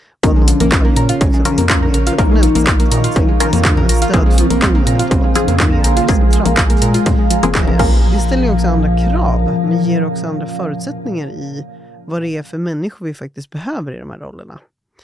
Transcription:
0.23 analog synth bass A#1, synth drone A#2 F3, synth arpeggio sound A#3 A#4, soft synth lead C#4, synth stab C#4 F4 A#4, ambient pad A#4 F5 C#6, kick, closed hi-hat
0.36 synth arpeggio sound G#3 G#4
0.48 synth arpeggio sound F3 F4, closed hi-hat
0.60 analog synth bass A#1, synth arpeggio sound A#3 A#4, closed hi-hat, low conga
0.72 synth arpeggio sound F4 F5, kick, clap, closed hi-hat
0.85 synth arpeggio sound A#3 A#4
0.96 analog synth bass A#2, synth arpeggio sound A#4 A#5, closed hi-hat
1.09 synth arpeggio sound F4 F5, closed hi-hat
1.21 analog synth bass A#1, synth arpeggio sound C#4 C#5, kick, closed hi-hat
1.34 synth arpeggio sound G#3 G#4
1.45 synth arpeggio sound F3 F4, synth stab C#4 F4 A#4, closed hi-hat, low conga
1.58 analog synth bass F2, synth arpeggio sound A#3 A#4, closed hi-hat
1.70 soft synth lead C#4, synth arpeggio sound F4 F5, kick, clap, closed hi-hat
1.82 synth arpeggio sound A#4 A#5
1.94 analog synth bass A#1, synth arpeggio sound A#4 A#5, closed hi-hat
2.07 synth arpeggio sound F4 F5, closed hi-hat
2.18 analog synth bass A#1, synth arpeggio sound A#3 A#4, synth stab C#4 F4 A#4, soft synth lead D#4, kick, closed hi-hat
2.31 synth arpeggio sound G#3 G#4
2.43 synth arpeggio sound F3 F4, closed hi-hat
2.55 analog synth bass A#1, synth arpeggio sound A#3 A#4, closed hi-hat, low conga
2.67 synth arpeggio sound F4 F5, kick, clap, closed hi-hat
2.80 synth arpeggio sound A#3 A#4, closed hi-hat
2.92 analog synth bass A#2, synth arpeggio sound A#4 A#5, closed hi-hat
3.04 synth arpeggio sound F4 F5, closed hi-hat
3.16 analog synth bass A#1, synth arpeggio sound C#4 C#5, kick, closed hi-hat
3.28 synth arpeggio sound G#3 G#4
3.40 synth arpeggio sound F3 F4, synth stab C#4 F4 A#4, closed hi-hat
3.53 analog synth bass F2, synth arpeggio sound A#3 A#4, closed hi-hat, low conga
3.65 soft synth lead F4, synth arpeggio sound F4 F5, kick, clap, closed hi-hat
3.77 synth arpeggio sound A#4 A#5, low conga
3.89 analog synth bass A#1, synth arpeggio sound A#4 A#5, closed hi-hat
4.02 synth arpeggio sound F4 F5, closed hi-hat
4.13 analog synth bass A#1, synth arpeggio sound A#3 A#4, soft synth lead C4, synth stab C4 F4 G#4, ambient pad G#4 C6, kick, closed hi-hat
4.26 synth arpeggio sound G#3 G#4
4.38 synth arpeggio sound F3 F4, closed hi-hat
4.50 analog synth bass A#1, synth arpeggio sound A#3 A#4, closed hi-hat, low conga
4.62 synth arpeggio sound F4 F5, kick, clap, closed hi-hat
4.75 synth arpeggio sound A#3 A#4
4.87 analog synth bass A#2, synth arpeggio sound A#4 A#5, closed hi-hat
4.99 synth arpeggio sound F4 F5, closed hi-hat
5.11 analog synth bass A#1, synth arpeggio sound C4 C5, kick, closed hi-hat
5.24 synth arpeggio sound G#3 G#4
5.35 synth arpeggio sound F3 F4, synth stab C4 F4 G#4, closed hi-hat, low conga
5.48 analog synth bass F2, synth arpeggio sound A#3 A#4, closed hi-hat
5.60 soft synth lead A#3, synth arpeggio sound F4 F5, kick, clap, closed hi-hat
5.72 synth arpeggio sound A#4 A#5
5.84 analog synth bass A#1, synth arpeggio sound A#4 A#5, closed hi-hat
5.97 synth arpeggio sound F4 F5, closed hi-hat
6.08 analog synth bass A#1, soft synth lead G#3, synth arpeggio sound A#3 A#4, synth stab C4 F4 G#4, ambient pad A#5, kick, closed hi-hat
6.21 synth arpeggio sound G#3 G#4
6.33 synth arpeggio sound F3 F4, closed hi-hat
6.45 analog synth bass A#1, synth arpeggio sound A#3 A#4, closed hi-hat, low conga
6.57 synth arpeggio sound F4 F5, kick, clap, closed hi-hat
6.70 synth arpeggio sound A#3 A#4, closed hi-hat
6.82 analog synth bass A#2, synth arpeggio sound A#4 A#5, closed hi-hat
6.94 synth arpeggio sound F4 F5, closed hi-hat
7.06 analog synth bass A#2, synth arpeggio sound C4 C5, kick, closed hi-hat
7.19 synth arpeggio sound G#3 G#4
7.30 synth arpeggio sound F3 F4, closed hi-hat
7.43 analog synth bass F1, synth arpeggio sound A#3 A#4, synth stab C4 F4 G#4, closed hi-hat, low conga
7.55 soft synth lead F3, synth stab C4 F4 G#4, synth arpeggio sound F4 F5, kick, clap, closed hi-hat
7.67 synth arpeggio sound A#4 A#5, low conga
7.79 analog synth bass A#1, synth drone A#2 F3, synth arpeggio sound A#3, ambient pad C#4 A#4 F5, synth stab C#4 F4 A#4, kick, crash

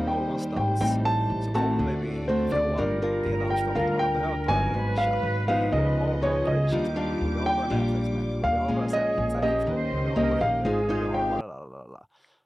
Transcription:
Already playing: upright bass D#2, nylon-string guitar D#3 G3 C4 D#4, string section G3 G4 C5
0.07 grand piano G5
0.56 upright bass G#1, grand piano G5
0.80 upright bass A1, nylon-string guitar A2 G3 C4 D#4, string section A3, grand piano G5
1.05 grand piano A5
1.30 upright bass A1
1.54 nylon-string guitar A3 C4 F#4, grand piano A5
1.78 upright bass D2, nylon-string guitar D3, string section C4 F#4 D5
2.28 nylon-string guitar A3 C4 F#4, grand piano C5
2.52 upright bass D2, grand piano D5
2.77 upright bass G1, string section G3 F4 A#4, nylon-string guitar G3 D4 F4 A#4, flute section A#4
3.02 nylon-string guitar D4 F4 A#4
3.26 upright bass G1
3.51 grand piano G5
3.75 upright bass D2, nylon-string guitar D3 D4 F4 A#4, grand piano F5
3.99 grand piano G5
4.48 upright bass G1, nylon-string guitar F#3 B3 D#4, grand piano G#5
4.73 upright bass G#1, nylon-string guitar G#2, string section G#3 F#4 B4, flute section B4
4.98 grand piano F5
5.23 upright bass G#1
5.48 nylon-string guitar F3 B3 D#4, grand piano F5
5.72 upright bass C#2, nylon-string guitar C#3, string section B3 F4 D#5, flute section B4, grand piano D#5
6.22 nylon-string guitar F3 B3 D#4, flute section G#4, grand piano C#5
6.47 upright bass C#2, grand piano D#5
6.71 upright bass D#2, nylon-string guitar D#3 G3 D4 F4, string section G3 D6, flute section G4
6.96 nylon-string guitar G3 D4 F4
7.21 upright bass D#2
7.46 grand piano G5
7.70 upright bass A#1, nylon-string guitar A#2 G3 D4 F4
8.44 upright bass D#2, grand piano F5
8.68 upright bass A#1, nylon-string guitar A#2 G#3 C#4 F4, string section A#3 G#4 C#5, flute section G#4
8.93 grand piano D#5
9.18 upright bass A#1
9.35 grand piano F5
9.42 nylon-string guitar A#3 C#4 G4, grand piano D#5
9.66 upright bass D#2, nylon-string guitar D#3, string section C#4 G4 D#5, flute section C5
9.91 upright bass C#2
10.16 upright bass C2, nylon-string guitar A#3 C#4 G4, flute section A#4, grand piano D#5
10.40 upright bass A#1, flute section G4, grand piano F5
10.64 upright bass G#1, nylon-string guitar G#3 D#4 F4 C5, string section G#3 C4 F5, flute section G#4
10.89 nylon-string guitar D#4 F4 C5
11.14 flute section G4, grand piano G5

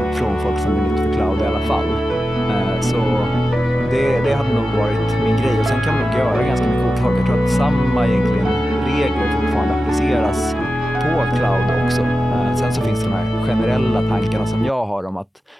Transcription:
Already playing: felt piano D2 B4, double bass D2, viola D4, violin F#4
0.21 felt piano A3
0.30 violin F#4
0.45 felt piano F#4
0.67 felt piano A2 A4, viola F#4
0.91 felt piano A3
1.16 felt piano A2
1.36 viola E4, felt piano F#4 C#5, violin A4
1.64 felt piano A2
1.88 felt piano A3
2.10 double bass E1, felt piano E2 B4
2.36 felt piano B3
2.61 felt piano E4
2.81 felt piano B2, viola D4
3.09 felt piano B3
3.17 viola C#4
3.34 felt piano B2
3.52 viola B3, felt piano E4 D5, violin B4
3.80 felt piano B2
3.89 violin B4
4.04 felt piano G#3
4.24 double bass A1, viola C#4, violin A4, felt piano C#5
4.28 felt piano A1
4.50 felt piano A3
4.73 felt piano A4
4.98 felt piano E2
5.21 felt piano A3
5.43 felt piano E2
5.65 violin G#4, felt piano G#4 E5
5.91 felt piano E2
6.01 violin E4
6.15 felt piano A3
6.35 double bass B1, felt piano B1 D5, viola B3, violin F#4
6.60 felt piano A3
6.83 felt piano F#4
7.04 felt piano F#2, viola B3, violin B4
7.28 felt piano A3
7.52 felt piano F#2
7.76 felt piano F#4
7.99 felt piano F#2
8.23 felt piano A3
8.45 felt piano D2 F#5, double bass D2, viola C#4, violin A4
8.70 felt piano A3
8.82 violin A4
8.92 felt piano F#4
9.17 felt piano A2, violin G#4
9.42 felt piano A3
9.53 violin F#4, felt piano G#5
9.64 felt piano A2
9.88 viola D4, violin F#4, felt piano F#4 A5
10.11 felt piano A2
10.24 viola E4
10.36 felt piano A3
10.59 double bass E1, felt piano E2, viola D4, violin G#4
10.83 felt piano G#3
10.95 viola C#4, felt piano F#5
11.07 felt piano D4
11.32 felt piano B2, viola B3
11.57 felt piano G#3
11.68 felt piano E5
11.81 felt piano B2
12.06 felt piano D4, violin G#4
12.31 felt piano B2
12.57 felt piano G#3
12.81 double bass A1, felt piano A2 D5, viola A3, violin A4
13.06 felt piano A3
13.33 felt piano E4
13.58 felt piano E3 C#5
13.85 felt piano A3
14.09 felt piano E3
14.37 felt piano E4
14.61 felt piano E3

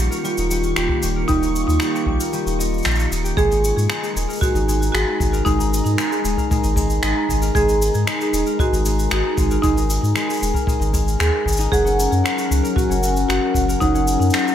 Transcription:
Already playing: ambient pad D#3 A#3 C#4 F4 G4 A#4, harp G3 C#4 D#4 G4 A#4, synth texture C#6
0.11 harp A#4, cabasa
0.24 harp G3, marimba F4, cabasa
0.38 sub bass D#1, harp D#4, cabasa
0.50 harp G3, cabasa
0.63 cabasa
0.76 sub bass D#1, marimba F4, harp G4, finger snap, cabasa
0.89 kick
1.03 sub bass D#1, harp G3, cabasa
1.16 harp A#4
1.28 sub bass D#1, harp G3, marimba D#4, kick, cabasa
1.42 harp D#4, cabasa
1.56 cabasa
1.67 sub bass D#2, cabasa
1.80 harp G3, finger snap, cabasa
1.94 harp G4, cabasa
2.06 sub bass A#1, harp G3, kick
2.20 harp A#4, cabasa
2.33 harp G3, cabasa
2.45 sub bass D#1, harp D#4, cabasa
2.59 harp D#5, cabasa
2.74 cabasa
2.78 cabasa
2.83 sub bass A#1, harp A#3, finger snap, cabasa
2.86 cabasa
2.91 cabasa
2.95 cabasa
3.00 cabasa
3.11 sub bass D#1, harp D#4, cabasa
3.24 harp G4, cabasa
3.37 sub bass G#1, harp G#3, ambient pad G#3, marimba G#4, kick, cabasa
3.51 harp D#4, cabasa
3.64 cabasa
3.70 ambient pad A#5
3.76 sub bass G#2, ambient pad D#4, cabasa
3.85 ambient pad A#4
3.90 harp G#3, finger snap, cabasa
4.02 harp G#4, cabasa
4.15 sub bass D#1, harp G#3, cabasa
4.28 harp A#4, cabasa
4.33 cabasa
4.35 cabasa
4.38 cabasa
4.40 harp G#3, marimba F#4, kick, cabasa
4.43 cabasa
4.54 sub bass G#1, harp D#4, cabasa
4.68 harp G#3, cabasa
4.82 cabasa
4.92 sub bass G#1, marimba F#4, harp G#4, finger snap, cabasa
5.20 sub bass G#1, harp G#3, kick, cabasa
5.33 harp A#4, cabasa
5.45 sub bass G#1, harp G#3, marimba D#4, kick, cabasa
5.58 harp D#4, cabasa
5.74 cabasa
5.85 sub bass G#2, cabasa
5.98 harp G#3, finger snap, cabasa
6.11 harp G#4, cabasa
6.24 sub bass D#1, harp G#3, cabasa
6.37 harp A#4, kick, cabasa
6.51 harp G#3, kick, cabasa
6.63 sub bass G#1, harp D#4, cabasa
6.76 harp G#3, kick, cabasa
6.90 cabasa
7.03 sub bass G#1, harp G#4, finger snap, cabasa
7.29 sub bass G#1, harp G#3, kick, cabasa
7.42 harp A#4, cabasa
7.55 sub bass G#1, harp G#3, marimba G#4, kick, cabasa
7.68 harp D#4, cabasa
7.82 cabasa
7.94 sub bass G#2, cabasa
8.07 harp G#3, finger snap, cabasa
8.20 harp G#4, cabasa
8.33 sub bass D#1, harp G#3, cabasa
8.46 harp A#4, cabasa
8.59 harp G#3, marimba F#4, kick, cabasa
8.72 sub bass G#1, harp D#4, cabasa
8.86 harp G#3, cabasa
8.99 cabasa
9.11 sub bass G#1, marimba F#4, harp G#4, finger snap, cabasa
9.37 sub bass G#1, harp G#3, kick, cabasa
9.51 harp A#4, cabasa
9.62 sub bass G#1, harp G#3, marimba D#4, kick, cabasa
9.76 harp D#4, cabasa
9.90 cabasa
10.02 sub bass G#2, cabasa
10.16 harp G#3, finger snap, cabasa
10.28 harp G#4, cabasa
10.33 cabasa
10.37 cabasa
10.40 sub bass D#1, harp G#3, cabasa
10.43 cabasa
10.46 cabasa
10.50 cabasa
10.53 harp A#4, kick, cabasa
10.56 cabasa
10.67 harp G#3, kick, cabasa
10.80 sub bass G#1, harp D#4, cabasa
10.93 harp G#3, kick, cabasa
11.08 cabasa
11.19 sub bass D#2, harp G#4, marimba G#4, finger snap, cabasa
11.45 sub bass G#1, harp G#3, kick, cabasa
11.52 cabasa
11.57 harp D#4, cabasa
11.60 cabasa
11.71 sub bass F#1, harp F#3, ambient pad F#3, marimba G#4, kick, cabasa
11.84 ambient pad C#4, harp C#4, cabasa
11.91 ambient pad G#4
12.00 cabasa
12.11 sub bass F#2, cabasa
12.24 harp F#4, finger snap, cabasa
12.37 harp F#4, cabasa
12.50 sub bass C#2, harp F#3, cabasa
12.63 harp A#4, cabasa
12.76 harp F#3, marimba F#4, kick, cabasa
12.89 sub bass F#1, harp C#4, cabasa
13.02 harp F#3, cabasa
13.17 cabasa
13.28 sub bass F#1, marimba F#4, harp F#4, finger snap, cabasa
13.54 sub bass F#1, harp F#3, kick, cabasa
13.68 harp A#4, cabasa
13.80 sub bass F#1, harp F#3, marimba D#4, kick, cabasa
13.94 harp C#4, cabasa
14.08 cabasa
14.20 sub bass F#2, cabasa
14.30 harp F#4, finger snap, cabasa
14.34 cabasa
14.39 cabasa
14.46 harp F#4, cabasa

